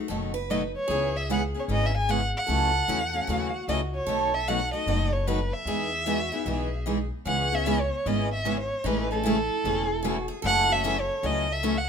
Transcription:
0.08 F#1 B2 D#3 F#3 A3 B3 D#4 F#4 A4
0.34 B4
0.50 B2 D#3 F#3 A3 B3 D#4 F#4 A4 D#5
0.76 C#5
0.88 C#2 C#3 E3 G#3 B3 C#4 E4 G#4
1.17 E5
1.29 C#3 E3 G#3 B3 C#4 E4 G#4 F#5
1.54 B3 C#4 G#4
1.59 C#5
1.68 G#1 C#3 E3 G#3 B3 C#4 E4 G#4 D#5
1.86 E5
1.97 G#5
2.09 C#3 E3 G#3 B3 C#4 E4 G#4 F#5
2.37 F#5
2.47 C#2 C#3 E3 F#3 A3 C#4 E4 F#4 A4
2.88 E2 C#3 E3 F#3 A3 C#4 E4 F#4 A4
3.14 A3 C#4 F#4
3.27 D#2 C#3 E3 F#3 A3 C#4 E4 F#4 A4
3.68 C#2 C#3 E3 F#3 A3 C#4 E4 F#4 A4 D#5
3.95 C#5
4.07 B1 B2 D#3 F#3 A3 B3 D#4 F#4 A4
4.35 E5
4.48 B2 D#3 F#3 A3 B3 D#4 F#4 A4 F#5
4.73 A3 D#4 F#4 D#5
4.86 F#1 B2 D#3 F#3 A3 B3 D#4 F#4 A4
5.13 C#5
5.27 B2 D#3 F#3 A3 B3 D#4 F#4 A4 B4
5.54 E5
5.65 E2 E3 G#3 B3 D#4 G#4
6.06 E3 G#3 B3 D#4 F#4 G#4
6.32 B3 D#4 E4 G#4
6.46 B1 E3 G#3 B3 D#4 G#4
6.86 E3 G#3 B3 D#4 G#4
7.25 C#2 C#3 E3 G#3 B3 C#4 E4 G#4 F#5
7.52 B3 C#4 G#4 E5
7.66 C#3 E3 G#3 B3 C#4 E4 G#4
7.81 C#5
8.06 G#1 C#3 E3 G#3 B3 C#4 E4 G#4 D#5
8.34 E5
8.45 C#3 E3 G#3 B3 C#4 E4 G#4
8.60 C#5
8.84 A1 C#3 E3 G#3 A3 C#4 D#4 E4 G#4 A4 B4
9.11 A3 C#4 G#4 A4
9.23 C#3 E3 G#3 A3 C#4 E4 G#4 A4
9.64 E1 C#3 E3 G#3 A3 C#4 E4 G#4 A4
10.03 C#3 E3 G#3 A3 C#4 E4 F#4 G#4 A4
10.28 G#4
10.42 F#1 C#3 E3 F#3 A3 C#4 E4 F#4 A4 F#5
10.69 A3 C#4 F#4 E5
10.84 C#3 E3 F#3 A3 C#4 E4 F#4 A4
11.00 C#5
11.23 C#2 C#3 E3 F#3 A3 C#4 E4 F#4 A4 D#5
11.52 E5
11.63 C#3 E3 F#3 A3 C#4 E4 F#4 A4
11.77 F#5

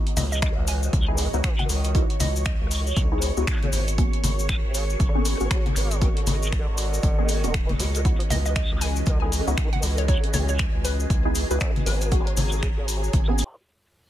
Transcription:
Already playing: E3 B3 D#4 E4 F#4 C#5 D#5 C#6
0.07 closed hi-hat
0.17 C#2 D#5, open hi-hat, high conga, low conga, cabasa
0.32 D#5, cabasa
0.42 D#5, finger snap, kick, closed hi-hat, cabasa
0.57 C#2
0.67 G#5, open hi-hat, cabasa
0.83 cabasa
0.93 C#2, kick, closed hi-hat, high conga, cabasa
1.08 B3 D#4 E4 G#4
1.18 open hi-hat, cabasa
1.34 C#2 B3 D#4 E4 F#4, cabasa
1.44 finger snap, kick, closed hi-hat, cabasa
1.59 F#5, closed hi-hat, high conga
1.69 C#2, open hi-hat, cabasa
1.84 closed hi-hat, cabasa
1.95 B3 D#4 E4 F#4, kick, closed hi-hat, cabasa
2.10 closed hi-hat
2.19 C#2 D#5, open hi-hat, high conga, low conga, cabasa
2.36 cabasa
2.46 D#5, finger snap, kick, closed hi-hat
2.61 C#2
2.71 open hi-hat, cabasa
2.87 cabasa
2.96 C#2, kick, closed hi-hat, high conga, cabasa
3.12 B3 D#4 E4 G#4
3.22 open hi-hat, cabasa
3.37 C#2 B3 D#4 E4 F#4, cabasa
3.47 finger snap, kick, closed hi-hat, cabasa
3.63 closed hi-hat, high conga
3.73 G#1 F#4 G#4 A#4 C#5, open hi-hat, low conga, cabasa
3.88 closed hi-hat, cabasa
3.98 A#3 B3 C#4 F#4, kick, closed hi-hat, cabasa
4.13 closed hi-hat
4.24 G#1, open hi-hat, high conga, low conga, cabasa
4.39 cabasa
4.49 finger snap, kick, closed hi-hat, cabasa
4.64 G#1
4.74 open hi-hat, cabasa
4.90 cabasa
4.99 G#1, kick, closed hi-hat, high conga, cabasa
5.15 A#3 B3 C#4 G#4
5.25 open hi-hat, cabasa
5.40 G#1 A#3 B3 C#4 F#4, cabasa
5.51 finger snap, kick, closed hi-hat, cabasa
5.66 closed hi-hat, high conga
5.76 G#1 D#5, open hi-hat, cabasa
5.91 closed hi-hat, cabasa
6.01 A#3 B3 C#4 F#4, kick, closed hi-hat, cabasa
6.17 closed hi-hat
6.27 G#1, open hi-hat, high conga, low conga, cabasa
6.42 cabasa
6.52 finger snap, kick, open hi-hat, cabasa
6.68 G#1
6.78 open hi-hat, cabasa
6.94 cabasa
7.03 G#1, kick, closed hi-hat, high conga, cabasa
7.18 A#3 B3 C#4 G#4
7.29 open hi-hat, cabasa
7.44 D#1 A#3 B3 C#4 F#4, closed hi-hat, cabasa
7.54 finger snap, kick, closed hi-hat, cabasa
7.69 closed hi-hat, high conga, low conga
7.79 C#2, open hi-hat, low conga, cabasa
7.95 closed hi-hat, cabasa
8.05 E3 B3 C#4 D#4 E4 F#4 G#4 B4 G#5, kick, closed hi-hat, cabasa
8.20 closed hi-hat
8.30 C#2 D#5, open hi-hat, high conga, low conga, cabasa
8.46 D#5, cabasa
8.56 D#5, finger snap, kick, closed hi-hat, cabasa
8.71 C#2
8.81 G#5, open hi-hat, cabasa
8.96 cabasa
9.06 C#2, kick, closed hi-hat, high conga, cabasa
9.22 B3 D#4 E4 G#4
9.32 open hi-hat, cabasa
9.47 C#2 B3 D#4 E4 F#4, cabasa
9.57 finger snap, kick, closed hi-hat, cabasa
9.73 F#5, closed hi-hat, high conga
9.83 C#2, open hi-hat, cabasa
9.97 C#5, closed hi-hat, cabasa
10.08 B3 D#4 E4 F#4 C#5, kick, closed hi-hat, cabasa
10.24 closed hi-hat
10.33 C#2 C#5, open hi-hat, high conga, low conga, cabasa
10.48 C#5, cabasa
10.59 finger snap, kick, closed hi-hat, cabasa
10.74 C#2
10.85 B4, open hi-hat, cabasa
11.00 cabasa
11.10 C#2, kick, closed hi-hat, high conga, cabasa
11.25 B3 D#4 E4 G#4
11.35 open hi-hat, cabasa
11.51 C#2 B3 D#4 E4 F#4 B4, cabasa
11.60 finger snap, kick, closed hi-hat, cabasa
11.76 closed hi-hat, high conga
11.86 G#1 G#4 B4 C#5 A#5, open hi-hat, low conga, cabasa
12.01 closed hi-hat, cabasa
12.11 G#3 B3 C#4 F#4, kick, closed hi-hat, cabasa
12.27 closed hi-hat
12.37 G#1, open hi-hat, high conga, low conga, cabasa
12.52 cabasa
12.63 finger snap, kick, closed hi-hat, cabasa
12.78 G#1
12.88 open hi-hat, cabasa
13.04 cabasa
13.13 G#1, kick, closed hi-hat, high conga, cabasa
13.29 A#3 B3 C#4 G#4
13.38 open hi-hat, cabasa

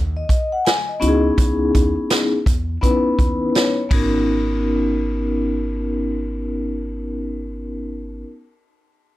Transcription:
Already playing: D#2
0.17 D#5
0.29 kick, closed hi-hat
0.52 F#5
0.65 G#5, snare, closed hi-hat
0.89 D#5
1.00 C#2 B3 C#4 D#4 E4 F#4, closed hi-hat
1.08 G#4
1.38 C#2, kick, closed hi-hat
1.75 D#2, kick, closed hi-hat
2.10 snare, closed hi-hat
2.46 E2, kick, closed hi-hat
2.81 B3 C#4 D#4 E4 B4, kick, closed hi-hat
3.19 D#2, kick, closed hi-hat
3.55 C#5, snare, closed hi-hat
3.89 G#1 B3 C#4 D#4 F#4, kick, ride
3.94 A#4

